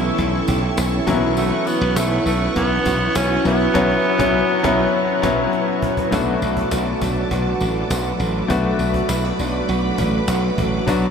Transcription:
0.00 1.07 E3 medium
0.00 1.03 G3 medium
0.00 1.04 A3 medium
0.00 1.67 B3 medium
0.00 0.19 C#4 medium
0.00 1.04 C#4 medium
0.00 0.44 E4 medium
0.00 1.04 E4 medium
0.00 6.09 E4 medium
0.00 0.48 G4 medium
0.00 1.04 A4 medium
0.00 1.03 A5 medium
0.00 6.09 C#6 medium
0.18 0.40 B1 loud
0.18 0.78 C#4 medium
0.18 cajon bass medium
0.18 cajon slap soft
0.48 0.69 B1 loud
0.48 1.14 G4 medium
0.48 cajon bass medium
0.48 tambourine medium
0.77 0.99 B1 loud
0.77 1.70 C#4 medium
0.77 cajon slap loud
0.77 tambourine medium
1.07 1.50 B1 loud
1.07 1.36 E3 medium
1.07 3.41 F#3 medium
1.07 1.14 A#3 medium
1.07 3.41 C#4 medium
1.07 3.42 E4 medium
1.07 6.09 B4 medium
1.07 6.09 F#5 medium
1.07 cajon bass loud
1.07 tambourine soft
1.14 3.43 B3 medium
1.37 3.74 E3 medium
1.37 1.69 A3 medium
1.37 2.86 F#4 medium
1.37 cajon slap medium
1.37 tambourine medium
1.67 1.98 B3 medium
1.67 2.26 B3 medium
1.67 cajon slap soft
1.67 tambourine soft
1.81 1.92 B1 loud
1.96 2.18 B1 loud
1.96 2.26 A3 medium
1.96 2.55 C#4 medium
1.96 cajon slap loud
1.96 tambourine medium
2.26 2.47 B1 medium
2.26 2.54 A3 medium
2.26 3.45 B3 medium
2.26 cajon slap soft
2.26 tambourine soft
2.56 2.77 B1 loud
2.56 3.18 B3 loud
2.56 3.15 C#4 medium
2.56 cajon bass medium
2.56 cajon slap medium
2.85 3.07 B1 loud
2.85 3.75 F#4 medium
2.85 cajon bass medium
2.85 tambourine medium
3.15 3.37 B1 loud
3.15 3.75 C#4 medium
3.15 3.46 C#4 loud
3.15 cajon slap loud
3.15 tambourine medium
3.44 3.66 B1 loud
3.44 3.72 F#3 medium
3.44 3.73 B3 medium
3.44 4.46 B3 medium
3.44 5.50 B3 loud
3.44 3.74 C#4 medium
3.44 3.75 E4 medium
3.44 tambourine soft
3.74 3.95 B1 loud
3.74 3.95 E3 loud
3.74 3.94 F#3 loud
3.74 3.95 B3 loud
3.74 3.95 C#4 loud
3.74 3.96 E4 loud
3.74 3.96 F#4 loud
3.74 cajon bass loud
3.74 cajon slap loud
4.18 4.40 B1 loud
4.18 4.39 F#3 loud
4.18 4.39 B3 loud
4.18 4.40 C#4 loud
4.18 4.40 E4 medium
4.18 cajon bass loud
4.18 cajon slap loud
4.63 4.84 B1 loud
4.63 4.84 F#3 loud
4.63 4.84 B3 loud
4.63 4.84 C#4 loud
4.63 4.85 E4 loud
4.63 cajon bass loud
4.63 cajon slap loud
5.22 5.44 B1 loud
5.22 5.43 F#3 loud
5.22 5.43 B3 loud
5.22 5.44 C#4 loud
5.22 5.44 E4 loud
5.22 cajon bass loud
5.22 cajon slap loud
5.53 cajon slap medium
5.82 cajon bass loud
5.97 cajon bass medium
6.11 6.34 B1 loud
6.11 11.11 F#3 medium
6.11 8.45 A3 medium
6.11 6.41 A3 medium
6.11 8.46 B3 medium
6.11 8.46 D4 medium
6.11 6.72 F#4 medium
6.11 8.47 F#4 medium
6.11 11.11 B4 medium
6.11 8.48 A5 medium
6.11 11.11 D6 medium
6.11 cajon bass loud
6.11 tambourine medium
6.42 6.63 B1 medium
6.42 7.60 A3 medium
6.42 cajon slap soft
6.42 tambourine soft
6.57 cajon bass medium
6.71 6.93 B1 loud
6.71 7.31 F#4 medium
6.71 cajon slap loud
6.71 tambourine medium
7.01 7.23 B1 medium
7.01 9.39 D4 medium
7.01 cajon bass loud
7.01 tambourine soft
7.31 7.52 B1 medium
7.31 7.90 F#4 medium
7.31 cajon bass medium
7.31 cajon slap soft
7.31 tambourine soft
7.61 7.82 A1 medium
7.61 8.20 A3 medium
7.61 cajon slap soft
7.61 tambourine soft
7.76 cajon slap soft
7.90 8.12 B1 medium
7.90 8.50 F#4 medium
7.90 cajon slap loud
7.90 tambourine medium
8.20 8.41 A1 loud
8.20 8.49 A3 medium
8.20 cajon slap soft
8.20 tambourine soft
8.48 8.71 B1 medium
8.48 10.83 A3 medium
8.48 8.79 A3 medium
8.48 10.83 B3 medium
8.48 10.84 D4 medium
8.48 9.09 F#4 medium
8.48 10.84 F#4 medium
8.48 10.86 B5 medium
8.48 cajon bass loud
8.48 tambourine medium
8.79 9.01 B1 medium
8.79 9.98 A3 medium
8.79 cajon slap soft
8.79 tambourine soft
8.94 cajon bass medium
9.09 9.31 B1 loud
9.09 9.25 E4 medium
9.09 cajon slap loud
9.09 tambourine medium
9.25 9.68 F#4 medium
9.39 9.61 B1 loud
9.39 11.11 D4 medium
9.39 cajon slap soft
9.39 tambourine soft
9.68 9.90 B1 loud
9.68 10.28 F#4 medium
9.68 cajon slap soft
9.68 tambourine soft
9.98 10.20 A1 medium
9.98 10.57 A3 medium
9.98 cajon bass medium
9.98 tambourine medium
10.13 cajon slap soft
10.28 10.49 B1 medium
10.28 10.88 F#4 medium
10.28 cajon slap loud
10.28 tambourine medium
10.58 10.79 A1 medium
10.58 10.94 A3 medium
10.58 cajon bass medium
10.86 11.09 B1 loud
10.86 11.11 F#3 medium
10.86 11.11 B3 medium
10.86 11.11 D4 medium
10.86 11.11 F#4 medium
10.86 11.11 F#5 medium
10.86 cajon bass loud
10.86 tambourine medium

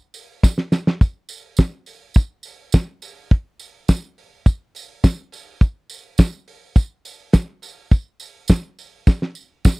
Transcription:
0.14 open hi-hat medium
0.14 tambourine medium
0.43 kick loud
0.43 snare medium
0.43 tambourine loud
0.58 snare medium
0.72 snare medium
0.72 tambourine medium
0.87 snare medium
1.01 kick loud
1.01 closed hi-hat medium
1.01 tambourine soft
1.29 open hi-hat medium
1.29 tambourine medium
1.57 kick loud
1.57 snare loud
1.57 closed hi-hat medium
1.57 tambourine medium
1.86 open hi-hat medium
1.86 tambourine soft
2.14 kick loud
2.14 closed hi-hat medium
2.14 tambourine medium
2.43 open hi-hat medium
2.43 tambourine medium
2.72 kick loud
2.72 snare loud
2.72 closed hi-hat medium
2.72 tambourine loud
3.02 open hi-hat medium
3.02 tambourine medium
3.31 kick loud
3.31 closed hi-hat medium
3.59 open hi-hat medium
3.59 tambourine medium
3.88 kick loud
3.88 snare loud
3.88 closed hi-hat medium
3.88 tambourine loud
4.18 open hi-hat medium
4.46 kick loud
4.46 closed hi-hat medium
4.46 tambourine medium
4.75 open hi-hat medium
4.75 tambourine medium
5.04 kick loud
5.04 snare loud
5.04 closed hi-hat medium
5.04 tambourine loud
5.32 open hi-hat medium
5.32 tambourine soft
5.61 kick loud
5.61 closed hi-hat medium
5.61 tambourine soft
5.89 open hi-hat medium
5.89 tambourine medium
6.18 kick loud
6.18 snare loud
6.18 closed hi-hat medium
6.18 tambourine medium
6.48 open hi-hat medium
6.76 kick loud
6.76 closed hi-hat medium
6.76 tambourine medium
7.05 open hi-hat medium
7.05 tambourine medium
7.33 kick loud
7.33 snare loud
7.33 closed hi-hat medium
7.33 tambourine loud
7.62 open hi-hat medium
7.62 tambourine medium
7.91 kick loud
7.91 closed hi-hat medium
7.91 tambourine soft
8.20 open hi-hat medium
8.20 tambourine medium
8.48 kick loud
8.48 snare loud
8.48 closed hi-hat medium
8.48 tambourine loud
8.79 open hi-hat medium
8.79 tambourine soft
9.07 kick loud
9.07 snare medium
9.07 tambourine medium
9.22 snare medium
9.35 tambourine medium
9.65 kick loud
9.65 snare medium
9.65 tambourine loud

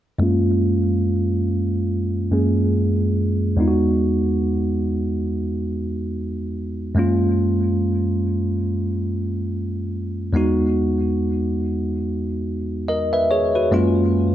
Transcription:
0.19 2.27 F#2 medium
0.19 2.27 G#3 medium
0.19 2.28 A#3 medium
0.19 2.28 C#4 medium
0.23 2.29 F4 medium
2.31 3.58 F#2 medium
2.31 3.57 G#3 soft
2.31 3.59 A#3 soft
2.31 3.59 C#4 soft
2.31 3.59 G#4 medium
3.57 6.91 E2 medium
3.57 6.92 G#3 medium
3.57 6.93 B3 medium
3.57 6.93 D#4 medium
3.61 3.67 F4 medium
3.68 6.97 F#4 medium
6.95 10.30 F#2 medium
6.95 10.30 G#3 medium
6.95 10.31 A#3 medium
6.95 10.31 C#4 medium
6.99 10.32 F4 medium
10.33 13.67 E2 medium
10.33 13.68 G#3 medium
10.33 13.69 B3 medium
10.33 13.69 D#4 medium
10.37 12.85 F#4 medium
12.88 13.12 A#4 medium
12.88 13.11 D#5 medium
13.13 13.30 B4 medium
13.13 13.29 E5 medium
13.31 13.54 G#4 medium
13.31 13.54 C#5 medium
13.55 13.95 F#4 medium
13.55 13.95 B4 medium
13.72 14.35 F#2 medium
13.72 14.35 G#3 medium
13.72 14.35 A#3 medium
13.72 14.35 C#4 medium
13.72 14.35 F4 medium

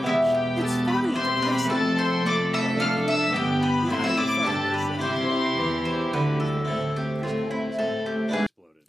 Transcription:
0.03 1.66 E1 medium
0.03 1.66 E2 medium
0.03 1.10 B3 medium
0.03 1.11 E4 medium
0.03 0.31 E4 medium
0.03 1.11 G4 medium
0.03 0.15 E5 loud
0.07 1.12 B3 medium
0.33 0.59 G4 medium
0.33 0.60 G5 loud
0.60 0.86 A4 medium
0.60 0.88 A5 loud
0.88 1.13 B4 medium
0.88 0.96 B5 loud
1.12 1.65 C4 medium
1.12 1.69 C4 medium
1.12 1.67 E4 medium
1.12 1.69 G4 medium
1.12 1.41 C5 loud
1.12 1.42 C6 loud
1.41 1.68 B4 loud
1.41 1.69 B5 loud
1.65 2.74 A3 medium
1.65 2.75 C4 medium
1.65 2.75 A4 medium
1.65 2.79 A4 medium
1.70 3.35 F1 medium
1.70 3.30 F2 medium
1.70 3.35 F2 medium
1.70 2.24 C4 medium
1.70 1.95 A4 loud
1.70 1.97 A5 loud
1.97 2.23 C5 medium
1.97 2.25 C6 loud
2.25 2.80 A3 medium
2.25 2.51 D5 loud
2.25 2.33 D6 loud
2.53 2.79 E5 loud
2.53 2.61 E6 loud
2.76 3.31 A3 medium
2.76 3.31 D4 medium
2.76 3.32 A4 medium
2.76 3.05 F5 loud
2.80 3.35 D4 medium
2.80 3.34 A4 medium
2.80 2.89 F6 loud
3.08 3.33 E5 loud
3.08 3.35 E6 loud
3.31 3.86 G1 medium
3.31 3.86 G2 medium
3.31 3.86 B3 medium
3.31 3.87 D4 medium
3.31 3.87 G4 medium
3.31 3.61 G5 loud
3.35 3.86 G2 medium
3.35 3.86 B3 medium
3.35 3.86 G4 medium
3.35 3.61 G4 loud
3.63 3.88 B4 medium
3.63 3.90 B5 loud
3.85 4.41 C4 medium
3.85 4.42 E4 medium
3.89 4.45 A1 medium
3.89 4.45 A2 medium
3.89 4.41 A2 medium
3.89 4.45 C4 medium
3.89 4.45 E4 medium
3.89 4.03 C5 medium
3.89 4.04 C6 loud
4.04 4.16 E5 loud
4.04 4.18 E6 loud
4.17 4.43 D5 loud
4.17 4.45 D6 loud
4.43 5.00 G1 medium
4.43 5.00 G2 medium
4.43 4.97 G2 medium
4.43 4.98 D4 medium
4.43 5.01 D4 medium
4.43 4.99 G4 medium
4.43 5.00 G4 medium
4.43 4.71 A4 medium
4.43 4.73 A5 loud
4.73 4.99 B4 medium
4.73 5.01 B5 medium
4.99 5.56 C2 medium
4.99 5.56 C3 medium
4.99 5.53 C3 medium
4.99 6.64 E4 medium
4.99 6.46 E4 medium
4.99 6.64 G4 medium
4.99 6.46 G4 medium
4.99 5.84 C5 medium
4.99 6.11 C6 loud
5.57 6.12 E2 medium
5.57 6.12 E3 medium
5.57 6.09 E3 medium
5.85 6.11 C5 medium
6.13 6.68 D2 medium
6.13 6.68 D3 medium
6.13 6.65 D3 medium
6.13 6.39 B4 medium
6.40 6.92 A4 medium
6.65 7.15 A2 medium
6.65 8.27 C4 soft
6.65 8.28 E4 soft
6.65 8.29 A4 soft
6.69 7.14 A2 soft
6.69 6.95 A3 soft
6.69 6.95 C4 soft
6.69 6.95 E5 soft
6.96 7.22 A3 soft
6.96 7.23 C4 soft
6.96 7.22 G4 medium
6.96 7.23 E5 soft
7.23 7.70 A2 medium
7.23 7.70 A2 soft
7.23 7.50 A3 soft
7.23 7.50 C4 soft
7.23 7.49 F4 medium
7.23 7.50 E5 soft
7.51 7.77 A3 soft
7.51 7.78 C4 soft
7.51 7.76 E4 medium
7.51 7.77 E5 soft
7.78 8.24 A2 soft
7.78 8.04 A3 soft
7.78 8.05 C4 soft
7.78 8.04 A4 medium
7.78 8.05 E5 soft
8.06 8.33 A3 soft
8.06 8.33 C4 soft
8.06 8.31 G4 medium
8.06 8.32 E5 soft
8.29 8.46 D4 soft
8.29 8.46 E4 soft
8.29 8.46 B4 soft
8.33 8.46 G#2 medium
8.33 8.46 G#2 soft
8.33 8.46 B3 soft
8.33 8.46 D4 soft
8.33 8.46 G#4 medium
8.33 8.46 E5 soft

